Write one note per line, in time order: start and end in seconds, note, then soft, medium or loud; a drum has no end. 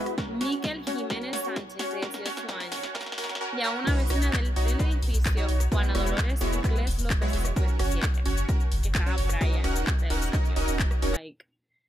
0.00 0.15 G#3 medium
0.00 0.15 B3 medium
0.00 0.15 E4 medium
0.00 0.15 F#4 medium
0.00 0.15 B4 loud
0.06 cross-stick medium
0.06 closed hi-hat medium
0.18 0.38 C#4 medium
0.18 0.38 F#4 medium
0.18 0.38 A#4 loud
0.18 kick loud
0.18 snare medium
0.18 closed hi-hat medium
0.41 0.67 C#4 medium
0.41 0.67 F#4 medium
0.41 0.67 C#5 medium
0.41 snare medium
0.41 open hi-hat loud
0.52 closed hi-hat medium
0.64 kick loud
0.64 snare medium
0.64 closed hi-hat medium
0.87 1.07 C#4 medium
0.87 1.07 F#4 medium
0.87 1.07 C#5 medium
0.87 snare medium
0.87 open hi-hat loud
0.98 closed hi-hat medium
1.10 1.30 C#4 medium
1.10 1.30 F#4 medium
1.10 1.30 A#4 loud
1.10 kick loud
1.10 snare medium
1.10 closed hi-hat medium
1.22 closed hi-hat soft
1.33 1.60 C#4 medium
1.33 1.59 F#4 medium
1.33 1.60 C#5 medium
1.33 snare medium
1.33 open hi-hat loud
1.45 closed hi-hat soft
1.56 kick loud
1.56 snare medium
1.56 closed hi-hat medium
1.79 2.00 C#4 medium
1.79 2.00 F#4 medium
1.79 2.00 C#5 medium
1.79 snare medium
1.79 open hi-hat loud
1.91 closed hi-hat medium
2.02 2.23 C#4 loud
2.02 2.23 F#4 medium
2.02 2.23 A#4 loud
2.02 kick loud
2.02 snare medium
2.02 closed hi-hat medium
2.14 snare medium
2.25 2.47 C#4 medium
2.25 2.47 F#4 medium
2.25 2.47 C#5 medium
2.25 snare medium
2.25 open hi-hat loud
2.37 snare medium
2.37 closed hi-hat soft
2.49 2.69 C#4 loud
2.49 2.69 F#4 medium
2.49 2.69 A#4 loud
2.49 kick loud
2.49 snare loud
2.49 closed hi-hat medium
2.60 snare medium
2.60 open hi-hat medium
2.72 2.93 C#4 medium
2.72 2.93 F#4 medium
2.72 2.93 C#5 medium
2.72 snare loud
2.72 open hi-hat loud
2.83 snare medium
2.83 closed hi-hat soft
2.95 3.15 C#4 loud
2.95 3.15 F#4 medium
2.95 3.15 A#4 loud
2.95 kick loud
2.95 snare loud
2.95 closed hi-hat medium
3.01 snare medium
3.06 snare medium
3.06 closed hi-hat soft
3.12 snare medium
3.18 3.38 C#4 loud
3.18 3.38 F#4 medium
3.18 3.38 A#4 loud
3.18 snare loud
3.18 open hi-hat loud
3.24 snare medium
3.29 snare medium
3.29 closed hi-hat soft
3.35 snare medium
3.41 3.61 C#4 loud
3.41 3.61 F#4 loud
3.41 3.61 A#4 loud
3.64 3.84 C#4 loud
3.64 3.84 F#4 medium
3.64 3.84 A#4 loud
3.87 4.07 D#4 medium
3.87 4.07 F#4 medium
3.87 4.07 B4 loud
3.87 kick loud
3.87 closed hi-hat medium
3.87 crash loud
3.87 shaker medium
3.99 closed hi-hat soft
3.99 shaker soft
4.10 4.29 B1 loud
4.10 4.36 D#4 medium
4.10 4.37 F#4 medium
4.10 4.36 C#5 medium
4.10 cross-stick medium
4.10 open hi-hat loud
4.22 closed hi-hat medium
4.22 shaker medium
4.33 kick loud
4.33 clap loud
4.33 closed hi-hat medium
4.33 shaker medium
4.45 closed hi-hat soft
4.45 shaker soft
4.56 4.75 B1 medium
4.56 4.77 D#4 medium
4.56 4.77 F#4 medium
4.56 4.77 C#5 medium
4.56 open hi-hat loud
4.68 closed hi-hat medium
4.68 shaker medium
4.79 4.96 D#4 medium
4.79 4.96 F#4 medium
4.79 4.96 B4 medium
4.79 kick loud
4.79 closed hi-hat medium
4.79 shaker medium
4.91 closed hi-hat soft
4.91 shaker soft
5.03 5.12 B1 medium
5.03 open hi-hat loud
5.14 5.33 B1 loud
5.14 closed hi-hat medium
5.14 shaker medium
5.26 kick loud
5.26 clap loud
5.26 closed hi-hat medium
5.26 shaker medium
5.37 5.63 D#4 loud
5.37 5.63 F#4 medium
5.37 5.63 C#5 loud
5.37 closed hi-hat soft
5.37 shaker soft
5.49 5.68 B1 medium
5.49 open hi-hat loud
5.60 cross-stick medium
5.60 closed hi-hat medium
5.60 shaker medium
5.72 5.92 G#3 loud
5.72 5.92 B3 medium
5.72 5.92 E4 medium
5.72 5.92 F#4 medium
5.72 5.92 B4 loud
5.72 kick loud
5.72 closed hi-hat medium
5.72 shaker medium
5.83 closed hi-hat soft
5.83 shaker soft
5.95 6.14 E1 loud
5.95 6.21 G#3 medium
5.95 6.21 B3 medium
5.95 6.21 E4 medium
5.95 6.21 F#4 medium
5.95 6.21 C#5 medium
5.95 cross-stick medium
5.95 open hi-hat loud
6.06 closed hi-hat medium
6.06 shaker medium
6.18 kick loud
6.18 clap loud
6.18 closed hi-hat medium
6.18 shaker medium
6.29 closed hi-hat soft
6.29 shaker soft
6.41 6.60 E1 medium
6.41 6.61 G#3 medium
6.41 6.61 B3 medium
6.41 6.61 E4 medium
6.41 6.61 F#4 medium
6.41 6.61 C#5 medium
6.41 open hi-hat loud
6.52 closed hi-hat medium
6.52 shaker medium
6.64 6.80 G#3 medium
6.64 6.80 B3 medium
6.64 6.80 E4 medium
6.64 6.80 F#4 medium
6.64 6.80 B4 medium
6.64 kick loud
6.64 clap soft
6.64 closed hi-hat medium
6.64 shaker medium
6.76 closed hi-hat soft
6.76 shaker soft
6.87 6.97 E1 medium
6.87 open hi-hat loud
6.99 7.18 E1 loud
6.99 open hi-hat medium
6.99 shaker medium
7.10 kick loud
7.10 clap loud
7.10 closed hi-hat medium
7.10 shaker medium
7.22 7.48 G#3 loud
7.22 7.48 B3 medium
7.22 7.48 E4 medium
7.22 7.48 F#4 medium
7.22 7.48 C#5 loud
7.22 cross-stick medium
7.22 closed hi-hat soft
7.22 shaker soft
7.33 7.52 E1 medium
7.33 open hi-hat loud
7.45 cross-stick medium
7.45 closed hi-hat medium
7.45 shaker medium
7.56 7.77 C#4 medium
7.56 7.77 F#4 medium
7.56 7.77 A#4 loud
7.56 kick loud
7.56 closed hi-hat medium
7.56 shaker medium
7.68 closed hi-hat soft
7.68 shaker soft
7.79 7.98 F#1 loud
7.79 8.06 C#4 medium
7.79 8.06 F#4 medium
7.79 8.06 C#5 medium
7.79 cross-stick medium
7.79 open hi-hat loud
7.91 closed hi-hat medium
7.91 shaker medium
8.03 kick loud
8.03 clap loud
8.03 closed hi-hat medium
8.03 shaker medium
8.14 closed hi-hat soft
8.14 shaker soft
8.26 8.45 F#1 medium
8.26 8.46 C#4 medium
8.26 8.46 F#4 medium
8.26 8.46 C#5 medium
8.26 open hi-hat loud
8.37 closed hi-hat medium
8.37 shaker medium
8.49 8.65 C#4 medium
8.49 8.65 F#4 medium
8.49 8.65 A#4 medium
8.49 kick loud
8.49 closed hi-hat medium
8.49 shaker medium
8.60 closed hi-hat soft
8.60 shaker soft
8.72 8.81 F#1 medium
8.72 open hi-hat loud
8.83 9.02 F#1 loud
8.83 closed hi-hat medium
8.83 shaker medium
8.95 kick loud
8.95 clap loud
8.95 closed hi-hat medium
8.95 shaker medium
9.06 9.33 C#4 loud
9.06 9.33 F#4 medium
9.06 9.33 C#5 loud
9.06 closed hi-hat soft
9.06 shaker soft
9.18 9.37 F#1 medium
9.18 open hi-hat loud
9.29 cross-stick medium
9.29 closed hi-hat medium
9.29 shaker medium
9.41 9.61 C#4 loud
9.41 9.61 D#4 medium
9.41 9.61 F#4 medium
9.41 9.61 A#4 medium
9.41 9.61 D#5 loud
9.41 kick loud
9.41 closed hi-hat medium
9.41 shaker medium
9.53 closed hi-hat soft
9.53 shaker soft
9.64 9.83 D#1 loud
9.64 9.90 C#4 medium
9.64 9.90 D#4 medium
9.64 9.90 F#4 medium
9.64 9.90 A#4 medium
9.64 9.90 F#5 medium
9.64 cross-stick medium
9.64 open hi-hat loud
9.76 closed hi-hat medium
9.76 shaker medium
9.87 kick loud
9.87 clap loud
9.87 closed hi-hat medium
9.87 shaker medium
9.99 closed hi-hat soft
9.99 shaker soft
10.10 10.29 D#1 medium
10.10 10.31 C#4 medium
10.10 10.31 D#4 medium
10.10 10.31 F#4 medium
10.10 10.31 A#4 medium
10.10 10.31 F#5 medium
10.10 open hi-hat loud
10.22 closed hi-hat medium
10.22 shaker medium
10.33 10.50 C#4 medium
10.33 10.50 D#4 medium
10.33 10.50 F#4 medium
10.33 10.50 A#4 medium
10.33 10.50 D#5 medium
10.33 kick loud
10.33 clap soft
10.33 closed hi-hat soft
10.33 shaker medium
10.45 closed hi-hat soft
10.45 shaker soft
10.56 10.66 D#1 medium
10.56 11.00 C#4 loud
10.56 11.00 D#4 medium
10.56 11.00 F#4 medium
10.56 11.00 A#4 medium
10.56 11.00 D#5 loud
10.56 open hi-hat loud
10.68 10.87 D#1 medium
10.68 open hi-hat medium
10.68 shaker medium
10.79 kick loud
10.79 clap loud
10.79 closed hi-hat soft
10.79 shaker medium
10.91 cross-stick medium
10.91 closed hi-hat soft
10.91 shaker soft
11.02 11.17 D#1 loud
11.02 11.17 C#4 medium
11.02 11.17 D#4 medium
11.02 11.17 F#4 medium
11.02 11.17 A#4 medium
11.02 11.17 C#5 medium
11.02 open hi-hat loud